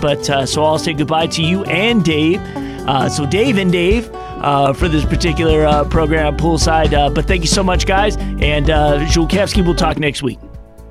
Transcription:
Already playing: synth pluck G2 D3, ambient pad D3 B3 G4, steel-string acoustic guitar A4
0.08 closed hi-hat
0.19 closed hi-hat
0.30 synth pluck G2, closed hi-hat
0.42 closed hi-hat
0.53 synth pluck G2, steel-string acoustic guitar G4, closed hi-hat
0.64 closed hi-hat
0.75 synth pluck D4, closed hi-hat
0.98 synth pluck G3, closed hi-hat
1.20 synth pluck F#2, ambient pad C#3 A3 F#5, steel-string acoustic guitar D4, closed hi-hat
1.32 closed hi-hat
1.43 synth pluck F#2, steel-string acoustic guitar E4
1.54 closed hi-hat
1.66 synth pluck C#3, steel-string acoustic guitar F#4, closed hi-hat
1.77 closed hi-hat
1.88 closed hi-hat
1.99 closed hi-hat
2.11 synth pluck F#2, closed hi-hat
2.22 closed hi-hat
2.33 synth pluck F#2, steel-string acoustic guitar G4, closed hi-hat
2.45 closed hi-hat
2.56 synth pluck C#4, closed hi-hat
2.78 synth pluck F#3, closed hi-hat
3.01 synth pluck F#2, steel-string acoustic guitar F#4, closed hi-hat
3.12 closed hi-hat
3.23 synth pluck F#2, steel-string acoustic guitar G4
3.35 closed hi-hat
3.46 synth pluck C#3, steel-string acoustic guitar A4, closed hi-hat
3.57 closed hi-hat
3.69 closed hi-hat
3.80 closed hi-hat
3.91 kick, crash
4.14 steel-string acoustic guitar F#4
4.81 808-style bass B1, synth pluck B2, ambient pad D3 B3 F#5, steel-string acoustic guitar D4, kick, closed hi-hat
4.93 closed hi-hat
5.04 808-style bass B1, synth pluck B2, steel-string acoustic guitar E4, kick
5.15 kick, closed hi-hat
5.26 synth pluck D3, steel-string acoustic guitar F#4, closed hi-hat
5.38 808-style bass B2, closed hi-hat
5.49 808-style bass B1, kick, closed hi-hat
5.60 closed hi-hat
5.72 synth pluck B2, snare
5.83 closed hi-hat
5.94 808-style bass B1, synth pluck B2, steel-string acoustic guitar G4, kick, closed hi-hat
6.05 closed hi-hat
6.17 synth pluck D4, closed hi-hat
6.39 synth pluck F#3, closed hi-hat
6.62 808-style bass G1, synth pluck G2, steel-string acoustic guitar F#4, ambient pad G4, kick, closed hi-hat
6.73 closed hi-hat
6.84 808-style bass G1, synth pluck G2, steel-string acoustic guitar G4, kick, snare
6.96 kick, closed hi-hat
7.07 synth pluck D3, steel-string acoustic guitar A4, closed hi-hat
7.18 closed hi-hat
7.30 808-style bass G1, kick, open hi-hat
7.41 closed hi-hat
7.52 synth pluck G2, snare
7.63 closed hi-hat
7.75 808-style bass G1, synth pluck G2, steel-string acoustic guitar G4, kick, closed hi-hat
7.86 closed hi-hat
7.97 synth pluck D4, closed hi-hat
8.20 synth pluck G3, closed hi-hat
8.42 808-style bass F#1, synth pluck F#2, ambient pad C#3 A3 F#5, steel-string acoustic guitar D4, kick, closed hi-hat
8.54 closed hi-hat
8.65 808-style bass F#1, synth pluck F#2, steel-string acoustic guitar E4, kick
8.76 kick, closed hi-hat
8.87 synth pluck C#3, steel-string acoustic guitar F#4, closed hi-hat
8.99 closed hi-hat
9.10 808-style bass F#1, kick, closed hi-hat
9.21 closed hi-hat
9.32 synth pluck F#2, snare
9.44 closed hi-hat
9.55 808-style bass F#1, synth pluck F#2, steel-string acoustic guitar G4, kick, closed hi-hat
9.66 closed hi-hat
9.77 synth pluck C#4, closed hi-hat
9.89 808-style bass A2

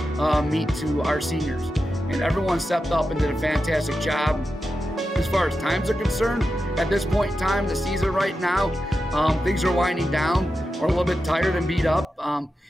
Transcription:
Already playing: analog synth bass D2, ambient pad D3 B3 E4 F#4, clean electric guitar F#4, synth keys F#4
0.00 clean electric guitar B3 E4
0.15 shaker
0.33 analog synth bass D2, clean electric guitar D3 B3 E4 F#4, synth keys A4, kick, closed hi-hat, shaker
0.51 analog synth bass A2, shaker
0.67 clean electric guitar E4 F#4, kick, cross-stick, closed hi-hat, shaker
0.72 clean electric guitar B3
0.86 analog synth bass D2, shaker
1.05 clean electric guitar D3 B3 E4 F#4, cross-stick, closed hi-hat, shaker
1.23 analog synth bass E2, shaker
1.40 analog synth bass E1, clean electric guitar B3 E4 F#4, closed hi-hat, shaker
1.59 shaker
1.75 analog synth bass F#1, clean electric guitar F#2 E3 A3 C#4, ambient pad F#3 E4 A4, kick, closed hi-hat, shaker
1.94 shaker
2.11 clean electric guitar E3 A3 C#4, synth keys B4, closed hi-hat, shaker
2.30 kick, cross-stick, shaker
2.48 clean electric guitar F#2 E3 A3 C#4, cross-stick, closed hi-hat, shaker
2.66 shaker
2.84 analog synth bass F#1, clean electric guitar E3 A3 C#4, closed hi-hat, shaker
3.02 shaker
3.16 analog synth bass B1, clean electric guitar F#2 E3, synth keys A4, kick, closed hi-hat, shaker
3.21 clean electric guitar A3 C#4
3.37 shaker
3.53 analog synth bass A1, clean electric guitar A3 C#4, synth keys A4, kick, cross-stick, closed hi-hat, shaker
3.59 clean electric guitar E3
3.74 shaker
3.89 clean electric guitar F#2 E3 A3, synth keys D5, cross-stick, closed hi-hat, shaker
4.10 shaker
4.25 analog synth bass E1, ambient pad E3 D4 F#4 G#4, clean electric guitar G#3 D4 F#4, kick, closed hi-hat, shaker
4.45 shaker
4.62 analog synth bass E1, clean electric guitar E3 G#3 D4 F#4, closed hi-hat, shaker
4.81 shaker
4.97 clean electric guitar G#3 D4 F#4, synth keys C#5, closed hi-hat, shaker
5.15 analog synth bass E1, kick, cross-stick, shaker
5.33 clean electric guitar E3 G#3 D4 F#4, cross-stick, closed hi-hat, shaker
5.52 shaker
5.69 analog synth bass B1, clean electric guitar G#3 D4 F#4, closed hi-hat, shaker
5.87 shaker
6.04 analog synth bass E1, clean electric guitar E3 G#3 D4 F#4, synth keys B4, kick, closed hi-hat, shaker
6.23 shaker
6.40 analog synth bass F#1, clean electric guitar G#3 D4 F#4, synth keys B4, kick, cross-stick, closed hi-hat, shaker
6.58 shaker
6.76 clean electric guitar E3 G#3 D4 F#4, synth keys B4, cross-stick, closed hi-hat, shaker
6.95 shaker
7.11 analog synth bass E1, ambient pad B3 G#4, clean electric guitar C#4 G#4, synth keys G#4, kick, closed hi-hat, shaker
7.15 clean electric guitar B3
7.30 shaker
7.48 clean electric guitar E3 B3 C#4 G#4, synth keys G#4, closed hi-hat, shaker
7.67 shaker
7.84 clean electric guitar B3 C#4 G#4, closed hi-hat, shaker
8.03 kick, cross-stick, shaker
8.20 clean electric guitar E3 B3 C#4 G#4, cross-stick, closed hi-hat, shaker
8.40 shaker
8.55 analog synth bass E1, clean electric guitar B3 C#4 G#4, synth keys B4, closed hi-hat, shaker
8.74 shaker
8.90 analog synth bass E1, clean electric guitar E3 B3 C#4 G#4, synth keys B4, kick, closed hi-hat, shaker
9.11 shaker
9.27 analog synth bass B1, clean electric guitar B3 C#4 G#4, kick, cross-stick, closed hi-hat, shaker
9.47 shaker
9.64 clean electric guitar E3 B3 C#4 G#4, synth keys G#4, cross-stick, closed hi-hat, shaker
9.83 shaker
9.98 analog synth bass C#2, clean electric guitar B3 C#4 G#4, synth keys F#4, closed hi-hat, shaker
10.18 shaker
10.34 analog synth bass D2, clean electric guitar D3 F#3 B3 E4, ambient pad D3 E4 F#4, synth keys E4, kick, closed hi-hat, shaker
10.55 shaker
10.70 clean electric guitar F#3 B3 E4, closed hi-hat, shaker
10.89 analog synth bass D2, kick, cross-stick, shaker
11.06 clean electric guitar D3 F#3 B3 E4, cross-stick, closed hi-hat, shaker
11.26 shaker
11.41 analog synth bass D2, clean electric guitar B3 E4, synth keys F#4, cross-stick, closed hi-hat, shaker
11.45 clean electric guitar F#3
11.61 shaker
11.77 analog synth bass D2, clean electric guitar D3 F#3 B3 E4, kick, closed hi-hat, shaker
11.96 shaker

